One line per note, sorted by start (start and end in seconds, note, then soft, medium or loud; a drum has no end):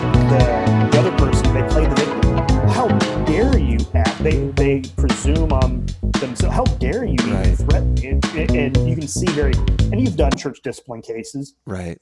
0.00 0.11 B1 loud
0.00 1.41 E3 medium
0.00 2.46 A3 medium
0.00 2.46 B3 medium
0.00 1.40 C#4 medium
0.00 1.40 D#4 medium
0.00 1.41 F#4 medium
0.00 1.43 F#4 medium
0.00 1.41 A4 medium
0.00 muted clean electric guitar stroke soft
0.14 0.43 B2 loud
0.14 kick loud
0.14 closed hi-hat medium
0.29 0.36 C#4 medium
0.40 0.50 B3 loud
0.40 kick loud
0.40 closed hi-hat loud
0.66 0.85 A2 loud
0.66 muted clean electric guitar stroke soft
0.66 closed hi-hat medium
0.81 0.88 B3 medium
0.92 1.03 B2 loud
0.92 muted clean electric guitar stroke soft
0.92 snare loud
0.92 clap medium
0.92 closed hi-hat medium
1.07 1.14 C#4 medium
1.18 1.29 B1 medium
1.18 1.28 D#4 medium
1.18 kick medium
1.18 closed hi-hat medium
1.33 1.41 G#1 medium
1.33 kick medium
1.44 1.63 A1 loud
1.44 2.48 C#3 medium
1.44 1.54 A3 medium
1.44 1.51 B3 medium
1.44 2.47 E4 medium
1.44 2.47 G#4 medium
1.44 2.48 G#4 medium
1.44 2.47 B4 medium
1.44 kick loud
1.44 closed hi-hat medium
1.50 2.50 C#4 medium
1.70 1.89 A1 loud
1.70 muted clean electric guitar stroke soft
1.70 closed hi-hat medium
1.85 1.93 C#4 medium
1.96 2.06 C#4 medium
1.96 snare loud
1.96 clap medium
1.96 closed hi-hat loud
2.11 muted clean electric guitar stroke soft
2.23 2.41 B1 medium
2.23 kick loud
2.23 closed hi-hat medium
2.38 2.45 E4 medium
2.48 2.59 G#1 loud
2.48 3.52 C3 medium
2.48 3.52 G#3 medium
2.48 3.52 A3 medium
2.48 2.58 C4 medium
2.48 3.51 D#4 medium
2.48 3.51 F#4 medium
2.48 3.52 F#4 medium
2.48 3.51 A4 medium
2.48 3.51 C5 medium
2.48 kick loud
2.48 closed hi-hat loud
2.64 2.72 G#2 loud
2.75 muted clean electric guitar stroke soft
2.75 closed hi-hat medium
2.90 2.98 G#2 medium
2.90 2.97 C4 medium
3.00 muted clean electric guitar stroke soft
3.00 snare loud
3.00 clap loud
3.00 closed hi-hat medium
3.16 3.24 G#1 loud
3.27 3.38 A1 medium
3.27 3.37 D#4 medium
3.27 open hi-hat medium
3.42 3.50 C2 medium
3.42 3.49 C4 medium
3.53 3.82 C#2 medium
3.53 kick loud
3.53 closed hi-hat medium
3.79 closed hi-hat medium
3.94 4.02 E2 medium
4.05 snare loud
4.05 clap medium
4.05 closed hi-hat medium
4.20 4.33 C#2 medium
4.31 4.50 C#3 medium
4.31 kick medium
4.31 closed hi-hat medium
4.57 4.76 C#3 loud
4.57 kick loud
4.57 closed hi-hat medium
4.84 closed hi-hat medium
4.98 5.06 C#2 medium
5.09 snare loud
5.09 clap medium
5.09 closed hi-hat medium
5.24 5.33 C#2 loud
5.36 5.46 F#1 medium
5.36 kick medium
5.36 closed hi-hat medium
5.50 5.59 E1 medium
5.50 kick medium
5.62 5.91 F#1 loud
5.62 kick loud
5.62 closed hi-hat medium
5.88 closed hi-hat medium
6.03 6.11 G#1 medium
6.14 snare loud
6.14 clap medium
6.14 closed hi-hat loud
6.40 6.59 F#1 loud
6.40 kick medium
6.40 closed hi-hat medium
6.66 kick loud
6.66 closed hi-hat medium
6.81 6.89 A#1 medium
6.92 closed hi-hat medium
7.07 7.15 A#1 medium
7.18 snare loud
7.18 clap medium
7.18 closed hi-hat medium
7.33 7.41 F#1 medium
7.44 7.55 G#1 loud
7.44 kick medium
7.44 closed hi-hat medium
7.59 7.67 A#1 medium
7.70 8.00 B1 loud
7.70 kick loud
7.70 closed hi-hat medium
7.97 closed hi-hat medium
8.11 8.20 C#2 medium
8.22 snare loud
8.22 clap medium
8.22 closed hi-hat medium
8.38 8.46 B1 medium
8.49 8.68 B2 loud
8.49 kick medium
8.49 closed hi-hat medium
8.75 8.94 B2 loud
8.75 kick loud
8.75 closed hi-hat loud
9.01 closed hi-hat medium
9.16 9.24 B1 loud
9.27 snare medium
9.27 clap medium
9.27 closed hi-hat medium
9.42 9.50 B1 medium
9.53 9.64 F#1 medium
9.53 kick medium
9.53 closed hi-hat medium
9.68 9.76 G#1 medium
9.68 kick medium
9.79 10.09 A1 loud
9.79 kick loud
9.79 closed hi-hat medium
10.06 closed hi-hat medium
10.20 10.28 B1 medium